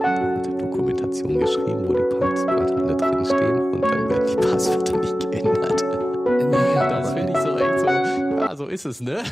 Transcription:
0.01 steel pan F#5 A5
0.07 handpan F#3 C#4
0.21 handpan F#4
0.48 handpan C#4
0.75 handpan F#4
1.02 handpan C#4
1.29 handpan F#4
1.35 steel pan B4
1.42 steel pan A4
1.58 handpan C#4
1.84 handpan F#4
1.94 steel pan B4
2.11 handpan C#4
2.22 handpan F#3 C#4, steel pan C#5
2.48 handpan F#4, steel pan E5
2.78 handpan C#4
3.02 handpan F#4, steel pan E5
3.30 handpan C#4, steel pan C#5
3.45 handpan F#4
3.83 handpan A3, steel pan C#5
3.97 handpan A4
4.11 handpan C#4, steel pan B4
4.38 handpan F#3 F#4, steel pan A4
4.54 handpan C#4
4.65 steel pan F#4, handpan A4
4.93 steel pan A4
5.19 handpan C#4
5.45 handpan F#4, steel pan A4
5.71 handpan C#4, steel pan A4
6.01 handpan F#4
6.26 handpan B3, steel pan B4
6.53 handpan C#3 C#4, steel pan C#5
6.76 steel pan F#5
6.80 handpan F#4, steel pan E5
7.08 handpan C#4
7.35 handpan F#4, steel pan E5
7.61 handpan C#4, steel pan C#5
7.77 handpan F#4
7.87 steel pan F#5
8.17 handpan C#4
8.31 handpan A4
8.42 steel pan E5

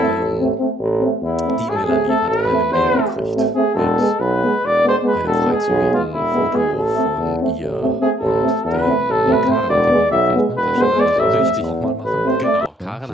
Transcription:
Already playing: clarinet E4, flugelhorn A4
0.01 euphonium A3
0.19 tuba A1
0.40 euphonium A3 C4
0.59 euphonium A3 C4
0.79 tuba A1
1.01 euphonium A3 C4
1.22 tuba E2, flugelhorn E4
1.46 euphonium A3 C4
1.66 tuba A1, flugelhorn G#4
1.75 flugelhorn A4
1.84 euphonium C4, flugelhorn G#4
1.90 euphonium A3
2.07 euphonium A3 C4, flugelhorn A4
2.28 tuba A1, flugelhorn B4
2.50 euphonium A3 C4
2.71 tuba E2, flugelhorn C5
2.92 euphonium C4
2.96 euphonium A3
3.15 tuba A1
3.36 euphonium A3 C4
3.55 euphonium A3 C4, flugelhorn G#4
3.74 tuba E1, flugelhorn A4
3.98 euphonium G#3 B3
4.19 tuba B1, flugelhorn B4
4.42 euphonium G#3 B3
4.64 tuba E1, flugelhorn D5
4.84 euphonium G#3 B3
4.89 flugelhorn C5
5.02 euphonium G#3 B3
5.08 flugelhorn B4
5.23 tuba E1
5.27 flugelhorn A4
5.45 euphonium G#3 B3
5.52 flugelhorn G#4
5.68 tuba B1
5.91 euphonium G#3 B3, flugelhorn F4
6.13 tuba E1, flugelhorn E4
6.33 euphonium G#3 B3
6.51 euphonium G#3 B3
6.56 flugelhorn G#4
6.72 tuba A1, flugelhorn A4
6.95 euphonium A3 C4
7.17 tuba E2
7.41 euphonium A3 C4
7.62 tuba A1
7.82 euphonium A3 C4
8.01 euphonium A3 C4, flugelhorn G#4
8.20 tuba A1, flugelhorn A4
8.43 euphonium A3 C4
8.65 tuba E2, flugelhorn B4
8.85 euphonium A3 C4
9.09 tuba A1, flugelhorn A4
9.27 euphonium A3 C4
9.33 flugelhorn B4
9.45 euphonium A3 C4
9.51 flugelhorn C5
9.68 tuba E1, flugelhorn D5
9.89 euphonium G#3 B3
10.11 tuba B1, flugelhorn E5
10.35 euphonium G#3 B3
10.56 tuba E1, flugelhorn B4
10.76 euphonium G#3 B3
10.81 flugelhorn C5
10.95 euphonium G#3 B3
11.00 flugelhorn D5
11.15 tuba A1
11.20 flugelhorn E5
11.38 euphonium A3 C4
11.59 tuba E2
11.83 euphonium A3 C4
12.04 tuba A1, flugelhorn B4
12.25 euphonium A3 C4, flugelhorn C5
12.41 euphonium C4, flugelhorn D5
12.46 euphonium A3
12.61 tuba A1, flugelhorn E5

